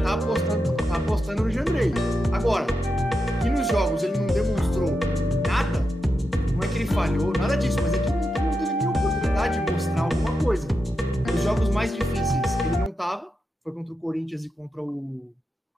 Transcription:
Already playing: fingered electric bass D#2, tine electric piano D#3 D#4 G4 D5, soft synth lead A#4
0.07 shaker
0.21 soft synth lead C5, shaker
0.35 fingered electric bass F2, cross-stick, shaker
0.50 shaker
0.65 mid tom, shaker
0.79 fingered electric bass D#2, kick, cross-stick, open hi-hat
0.94 cross-stick, shaker
1.08 kick, shaker
1.23 shaker
1.37 fingered electric bass A#1, kick, shaker
1.53 shaker
1.66 fingered electric bass C2, cross-stick, shaker
1.82 mid tom, shaker
1.93 fingered electric bass A#1, tine electric piano A#3 F4 G4, cross-stick, open hi-hat
1.98 tine electric piano D5
2.12 shaker
2.25 kick, shaker
2.40 shaker
2.54 shaker
2.68 fingered electric bass F1, cross-stick, shaker
2.83 soft synth lead G5, shaker
2.98 mid tom, shaker
3.12 fingered electric bass A#1, kick, cross-stick, open hi-hat
3.27 cross-stick, shaker
3.41 soft synth lead F5, kick, shaker
3.56 shaker
3.69 soft synth lead D5, kick, cross-stick, shaker
3.86 shaker
4.00 shaker
4.15 mid tom, shaker
4.29 fingered electric bass G1, soft synth lead C5, kick, open hi-hat
4.45 shaker
4.55 fingered electric bass F1, tine electric piano F3 C4 D#4, kick, shaker
4.60 tine electric piano A4
4.73 shaker
4.87 soft synth lead D5, shaker
5.02 fingered electric bass G1, cross-stick, shaker
5.16 shaker
5.31 mid tom, shaker
5.45 fingered electric bass A1, kick, cross-stick, open hi-hat, shaker
5.60 cross-stick, shaker
5.74 kick, shaker
5.89 shaker
6.03 fingered electric bass C2, kick, shaker
6.19 shaker
6.33 fingered electric bass G1, kick, cross-stick, shaker
6.48 mid tom, shaker
6.62 fingered electric bass A1, cross-stick, open hi-hat, shaker
6.78 shaker
6.88 fingered electric bass G1, tine electric piano G3 D4 F4, kick, shaker
6.93 tine electric piano A#4
7.06 shaker
7.20 shaker
7.35 fingered electric bass C2, cross-stick, shaker
7.49 soft synth lead D5, shaker
7.64 mid tom, shaker
7.78 fingered electric bass A#1, kick, cross-stick, open hi-hat
7.93 cross-stick, shaker
8.07 soft synth lead F5, kick, shaker
8.22 shaker
8.35 soft synth lead G5, kick, cross-stick, shaker
8.52 shaker
8.65 shaker
8.80 mid tom, shaker
8.95 fingered electric bass D2, soft synth lead G5, kick, open hi-hat
9.11 shaker
9.21 fingered electric bass D#2, tine electric piano D#3 D#4 G4, kick, shaker
9.26 tine electric piano D5
9.39 shaker
9.53 shaker
9.67 fingered electric bass F2, cross-stick, shaker
9.82 shaker
9.97 mid tom, shaker
10.11 fingered electric bass D#2, kick, cross-stick, open hi-hat
10.26 cross-stick, shaker
10.40 kick, shaker
10.55 shaker
10.69 fingered electric bass A#1, kick, shaker
10.85 shaker
10.98 fingered electric bass C2, cross-stick, shaker
11.14 mid tom, shaker
11.25 fingered electric bass A#1, tine electric piano A#3 F4 G4, cross-stick, open hi-hat
11.30 tine electric piano C5
11.37 tine electric piano D5
11.44 shaker
11.57 kick, shaker
11.72 shaker
11.86 shaker
12.01 fingered electric bass F1, cross-stick, shaker
12.15 soft synth lead G5, shaker
12.30 mid tom, shaker
12.44 fingered electric bass A#1, kick, cross-stick, open hi-hat
12.59 cross-stick, shaker
12.73 soft synth lead F5, kick, shaker

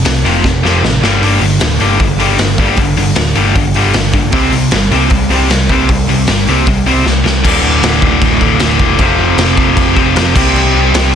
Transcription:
0.05 picked electric bass C2, distorted electric guitar F2 C3, snare, open hi-hat
0.25 picked electric bass F1, distorted electric guitar F2 C3 F3, open hi-hat
0.44 picked electric bass F1, distorted electric guitar F2 C3, kick, snare
0.63 distorted electric guitar F2 C3 F3, snare
0.82 picked electric bass A1, distorted electric guitar F2 C3, snare
1.02 picked electric bass G1, distorted electric guitar G2 D3 G3, snare
1.22 picked electric bass G1, distorted electric guitar G2 D3 G3, open hi-hat
1.41 picked electric bass G1, distorted electric guitar G2 D3, open hi-hat
1.60 picked electric bass D1, distorted electric guitar G2 D3, snare, open hi-hat
1.80 picked electric bass G1, distorted electric guitar G2 D3 G3, open hi-hat
2.00 picked electric bass G1, distorted electric guitar G2 D3, kick, open hi-hat
2.20 distorted electric guitar G2 D3 G3, open hi-hat
2.38 picked electric bass G1, distorted electric guitar G2 D3, snare, open hi-hat
2.58 picked electric bass G1, distorted electric guitar G2 D3 G3, kick, open hi-hat
2.77 picked electric bass G1, distorted electric guitar G2 D3, kick, open hi-hat
2.96 picked electric bass G1, distorted electric guitar G2 D3, open hi-hat
3.15 picked electric bass D1, distorted electric guitar G2 D3, snare, open hi-hat
3.35 picked electric bass G1, distorted electric guitar G2 D3 G3, open hi-hat
3.56 picked electric bass G1, distorted electric guitar G2 D3, kick, open hi-hat
3.74 distorted electric guitar G2 D3 G3, open hi-hat
3.94 picked electric bass G1, distorted electric guitar G2 D3, snare, open hi-hat
4.13 picked electric bass G1, distorted electric guitar G2 D3, kick, open hi-hat
4.32 picked electric bass C2, distorted electric guitar C3 G3 C4, kick, open hi-hat
4.52 picked electric bass C2, distorted electric guitar C3 G3, open hi-hat
4.71 picked electric bass G1, distorted electric guitar C3 G3, snare, open hi-hat
4.91 picked electric bass C2, distorted electric guitar C3 G3 C4, open hi-hat
5.10 picked electric bass C2, distorted electric guitar C3 G3, kick, open hi-hat
5.30 distorted electric guitar C3 G3 C4, open hi-hat
5.49 picked electric bass C2, distorted electric guitar C3 G3, snare, open hi-hat
5.69 picked electric bass C2, distorted electric guitar C3 G3 C4, kick, open hi-hat
5.89 picked electric bass C2, distorted electric guitar C3 G3, kick, open hi-hat
6.08 picked electric bass C2, distorted electric guitar C3 G3, open hi-hat
6.27 picked electric bass G1, distorted electric guitar C3 G3, snare, open hi-hat
6.47 picked electric bass C2, distorted electric guitar C3 G3 C4, open hi-hat
6.67 picked electric bass C2, distorted electric guitar C3 G3, kick, open hi-hat
6.86 distorted electric guitar C3 G3 C4, open hi-hat
7.05 picked electric bass C2, distorted electric guitar C3 G3, snare
7.24 picked electric bass C2, distorted electric guitar C3 G3, snare
7.44 picked electric bass D1, distorted electric guitar D2 A2 D3, kick, crash
7.63 picked electric bass D1
7.83 picked electric bass D1, snare, crash
8.02 picked electric bass D1, kick
8.21 picked electric bass D1, kick, crash
8.40 picked electric bass D1, distorted electric guitar D2 A2 D3, kick
8.59 picked electric bass D1, distorted electric guitar D2 A2 D3, snare, crash
8.79 picked electric bass E1, kick
8.98 picked electric bass F1, distorted electric guitar F2 C3 F3, kick, crash
9.18 picked electric bass F1
9.37 picked electric bass F1, snare, crash
9.57 picked electric bass F1, kick
9.77 picked electric bass F1, kick, crash
9.95 picked electric bass F1, distorted electric guitar F2 C3 F3, kick
10.15 picked electric bass F1, distorted electric guitar F2 C3 F3, snare, crash
10.34 picked electric bass C2, distorted electric guitar C3 G3 C4, kick, crash
10.56 picked electric bass C2, crash
10.74 picked electric bass C2
10.94 picked electric bass C2, snare, crash

